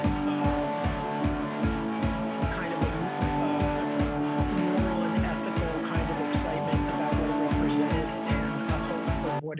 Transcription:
<<
  \new Staff \with { instrumentName = "Overdriven electric guitar" } { \time 4/4 \key a \mixolydian \tempo 4 = 153 <g, d g b d'>4 <d g b d'>8 <d fis a d'>8 <d fis a d'>8 <fis a d'>8 <d fis a d'>8 <fis a d'>8 | <a, e a cis' e'>4 <e a cis' e'>4 <e a cis' e'>8 <a cis' e'>8 <a, e a cis' e'>8 <g, d g b d'>8 | <g, d g b d'>4 <d g b d'>8 <d fis a d'>8 <d fis a d'>8 <fis a d'>8 <d fis a d'>8 <fis a d'>8 | <a, e a cis' e'>4 <e a cis' e'>4 <e a cis' e'>8 <a cis' e'>8 <a, e a cis' e'>8 <g, d g b d'>8 |
<g, d g b d'>4 <d g b d'>8 <d fis a d'>8 <d fis a d'>8 <fis a d'>8 <d fis a d'>8 <fis a d'>8 | <a, e a cis' e'>4 <e a cis' e'>4 <e a cis' e'>8 <a cis' e'>8 <a, e a cis' e'>8 <g, d g b d'>8 | }
  \new DrumStaff \with { instrumentName = "Drums" } \drummode { \time 4/4 <hho bd sn>4 <hho bd sn>4 <hho bd sn>4 <hho bd sn>4 | <hho bd sn>4 <hho bd sn>4 <hho bd sn>4 <hho bd sn>4 | <hho bd sn>4 <hho bd sn>4 <hho bd sn>4 <hho bd sn>8 sn8 | <cymc bd sn>4 <hho bd sn>4 <hho bd sn>4 <hho bd sn>4 |
<hho bd sn>4 <hho bd sn>4 <hho bd sn>4 <hho bd sn>4 | <hho bd sn>4 <hho bd sn>4 <hho bd sn>4 <hho bd sn>4 | }
>>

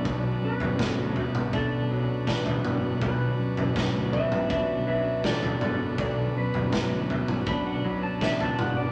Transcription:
<<
  \new Staff \with { instrumentName = "Electric slide guitar" } { \time 4/4 \key b \minor \tempo 4 = 81 d''8 b'8 a'8 fis'8 a'4 b'4 | b'8 r4 <b' e''>8 <b' e''>8 <b' e''>8 <a' d''>8 <a' d''>8 | <a' d''>8 b'4 r8 b''16 fis''16 b''16 a''16 e''16 a''16 fis''16 d''16 | }
  \new Staff \with { instrumentName = "Transistor combo organ" } { \time 4/4 \key b \minor <fis d' b'>1~ | <fis d' b'>1~ | <fis d' b'>1 | }
  \new Staff \with { instrumentName = "Clean electric guitar" } { \clef bass \time 4/4 \key b \minor <b,, b, fis d'>8 fis,8 fis8 b,8 d'8 fis8 d'8 b,8 | b,,8 fis,8 fis8 b,8 d'8 fis8 d'8 b,8 | b,,8 fis,8 fis8 b,8 d'8 fis8 d'8 b,8 | }
  \new Staff \with { instrumentName = "Harmonium" } { \clef bass \time 4/4 \key b \minor b,1 | b,1~ | b,1 | }
  \new Staff \with { instrumentName = "Fingered electric bass" } { \clef bass \time 4/4 \key b \minor b,,8 r16 fis,,8 d,16 r16 b,,8. b,,16 r16 a,,8 fis,,8 | b,,8 r16 fis,,8 d,16 r16 b,,8. b,,16 r16 a,,8 fis,,8 | b,,8 r16 fis,,8 d,16 r16 b,,8. b,,16 r16 a,,8 fis,,8 | }
  \new DrumStaff \with { instrumentName = "Drums" } \drummode { \time 4/4 <bd tomfh>8. tomfh16 <bd sn toml>8 tomfh16 toml16 <bd tomfh>4 <bd sn>16 tomfh16 toml8 | <bd tomfh>8. tomfh16 <bd sn toml>8 tomfh16 toml16 <bd tomfh>4 <bd sn>16 tomfh16 toml8 | <bd tomfh>8. tomfh16 <bd sn toml>8 tomfh16 toml16 <bd tomfh>4 <bd sn>16 tomfh16 toml8 | }
>>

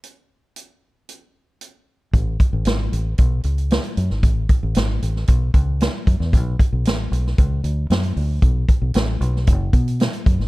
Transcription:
<<
  \new Staff \with { instrumentName = "Fingered electric bass" } { \clef bass \time 4/4 \key a \major \tempo 4 = 114 r1 | a,,8 r16 a,,16 gis,,8 a,,8 b,,8 cis,8. r16 fis,16 gis,,16 | a,,8 r16 a,,16 gis,,8 a,,8 b,,8 cis,8. r16 fis,16 e,16 | b,,8 r16 b,,16 a,,8 b,,8 cis,8 d,8 fis,8 d,8 |
b,,8 r16 b,,16 a,,8 b,,8 fis,,8 b,8. r16 fis,16 gis,,16 | }
  \new DrumStaff \with { instrumentName = "Drums" } \drummode { \time 4/4 hh4 hh4 hh4 hh4 | <hh bd>8 <hh bd>8 <hh sn>8 hh8 <hh bd>8 hh16 hh16 <hh sn>16 hh16 hh16 sn16 | <hh bd>8 <hh bd>8 <hh sn>8 hh16 sn16 <hh bd>8 <hh bd>8 <hh sn>8 <hh bd>16 sn16 | <hh bd>8 <hh bd>8 <hh sn>8 hh16 sn16 <hh bd>8 hh8 <hh sn>16 hh16 hho8 |
<hh bd>8 <hh bd>8 <hh sn>8 hh16 sn16 <hh bd>8 <hh bd>16 hh16 <hh sn>16 hh16 <hh bd>16 sn16 | }
>>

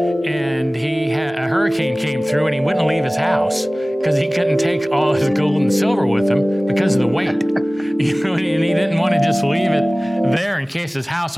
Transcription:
\new Staff \with { instrumentName = "Vibraphone" } { \time 7/8 \key a \minor \tempo 4 = 122 << { <e' a'>2 r4. | <a' c''>4 <b' d''>8. fis''16 <c'' e''>8 fis''16 e''16 d''16 b'16 | <g' c''>4 <g' d''>4 <e' g'>4. | <d' a'>8. c''16 <g' b'>4 <b' d''>8. c''16 <g' b'>8 |
<e' a'>2. c''8 | \key c \dorian d''8. f''8. e''8 d''4 c''8 | } \\ { r8 e''8 e'8 e''8 e'8 e''8 e'8 | a8 a'8 a8 a'8 a8 a'8 a8 | c'8 c''8 c'8 c''8 c'8 c''8 c'8 | g8 g'8 g8 g'8 g8 g'8 g8 |
<a c' d'>2.~ <a c' d'>8 | g8 bes8 e'8 bes8 e'8 bes8 e'8 | } >> }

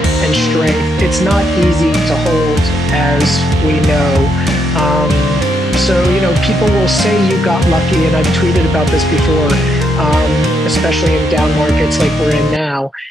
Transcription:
<<
  \new Staff \with { instrumentName = "Soft synth lead" } { \time 4/4 \key ees \major \tempo 4 = 95 c''8 bes'4 c''8 d''4 ees''8. r16 | r2. r8 c''8 | d''8 c''4 d''8 ees''4 f''8 bes'8 | c''4 bes'4 aes'4. bes'8 |
c''8 bes'4 c''8 d''4 ees''8. r16 | }
  \new Staff \with { instrumentName = "Clean electric guitar" } { \time 4/4 \key ees \major bes'8 c''8 bes'4 g'8 bes'8 d'''8 c''8 | a'8 bes''8 a'4 g'8 a'8 d''8 c''8 | c''8 d''8 c''4 g'8 bes'8 c''8 bes'8 | aes'8 c''8 bes'4 aes'8 c''8 ees''8 c''8 |
bes'8 c''8 bes'4 g'8 bes'8 d'''8 c''8 | }
  \new Staff \with { instrumentName = "Overdriven electric guitar" } { \time 4/4 \key ees \major <ees bes ees' g'>4. <ees bes ees' g'>2~ <ees bes ees' g'>8 | <f a c' f'>4. <f a c' f'>2~ <f a c' f'>8 | <c ees g c' g'>4. <c ees g c' g'>2~ <c ees g c' g'>8 | <f aes c' f'>4. <f aes c' f'>2~ <f aes c' f'>8 |
<ees bes ees' g'>4. <ees bes ees' g'>2~ <ees bes ees' g'>8 | }
  \new Staff \with { instrumentName = "Distorted electric guitar" } { \clef bass \time 4/4 \key ees \major <ees bes ees'>2 <ees bes ees'>2 | <f, c f>2 <f, c f>2 | <c g c'>2 <c g c'>2 | <f, c f>2 <f, c f>2 |
<ees bes ees'>2 <ees bes ees'>2 | }
  \new Staff \with { instrumentName = "Picked electric bass" } { \clef bass \time 4/4 \key ees \major ees,8 bes,8 ees,8 ees,8 ees,8 ees,8 bes,,4 | f,,8 c,8 f,,8 f,,8 f,,8 f,,8 c,4 | c,8 g,8 c,8 c,8 c,8 c,8 g,4 | f,,8 c,8 f,,8 f,,8 f,,8 f,,8 c,4 |
ees,8 bes,8 ees,8 ees,8 ees,8 ees,8 bes,,4 | }
  \new DrumStaff \with { instrumentName = "Drums" } \drummode { \time 4/4 <cymc bd cymr>8 cymr8 <cymr sn>8 <bd cymr>8 <bd cymr>8 <bd cymr>8 <cymr sn>8 cymr8 | <bd cymr>8 cymr8 <cymr sn>8 <bd cymr>8 <bd cymr>8 <bd cymr>8 <cymr sn>8 cymr8 | <bd cymr>8 cymr8 <cymr sn>8 <bd cymr>8 <bd cymr>8 <bd cymr>8 <cymr sn>8 cymr8 | <bd cymr>8 cymr8 <cymr sn>8 <bd cymr>8 <bd cymr>8 <bd cymr>8 <cymr sn>8 cymr8 |
<bd cymr>8 cymr8 <cymr sn>8 <bd cymr>8 <bd cymr>16 sn16 <bd cymr>8 <cymr sn>8 cymr8 | }
>>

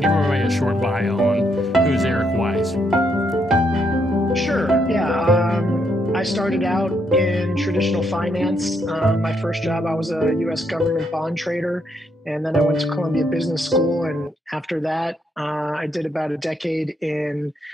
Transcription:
<<
  \new Staff \with { instrumentName = "Felt piano" } { \time 3/4 \key a \minor \tempo 4 = 102 g''2 d''8 r8 | e''2 f''4 | g''2 e''4 | c''2. |
c''4 b'4. r8 | e''2 a'4 | b'2. | d''2 c''4 | }
  \new Staff \with { instrumentName = "Felt piano" } { \clef bass \time 3/4 \key a \minor \tuplet 3/2 { g,8 g8 b8 g8 b'8 g8 b8 g8 b'8 } | \tuplet 3/2 { f,8 g8 c'8 g8 a'8 g8 c'8 g8 a'8 } | \tuplet 3/2 { e,8 g8 c'8 g8 b'8 g8 c'8 g8 b'8 } | \tuplet 3/2 { a,8 g8 c'8 g8 a'8 g8 c'8 g8 a'8 } |
\tuplet 3/2 { g,8 g8 d'8 g8 b'8 g8 d'8 g8 b'8 } | a,4 e4 c'4~ | c'2. | d4 c'4 <c' a'>4 | }
>>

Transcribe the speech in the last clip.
Give everybody a short bio on who's Eric Weiss. Sure. Yeah. Um, I started out in traditional finance. Um, my first job, I was a U.S. government bond trader, and then I went to Columbia Business School. And after that, uh, I did about a decade in